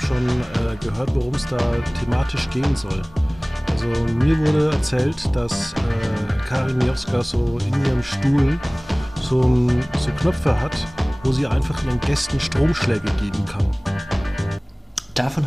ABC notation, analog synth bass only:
X:1
M:4/4
L:1/8
Q:1/4=115
K:Dm
V:1 name="Analog synth bass" clef=bass
D,, D,,, D,, D,,, D,, D,,, D,, D,,, | D,, D,,, D,, D,,, D,, D,,, D,, D,,, | G,,, G,, G,,, G,, G,,, G,, G,,, G,, | G,,, G,, G,,, G,, G,,, G,, G,,, G,, |
D,, D,,, D,, D,,, D,, D,,, D,, D,,, | D,, D,,, D,, D,,, D,, D,,, D,, D,,, | G,,, G,, G,,, G,, G,,, G,, G,,, G,, |]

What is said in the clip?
schon äh, gehört, worum es da thematisch gehen soll. Also mir wurde erzählt, dass äh, Karin Mioska so in ihrem Stuhl so, ein, so Knöpfe hat, wo sie einfach ihren Gästen Stromschläge geben kann. Davon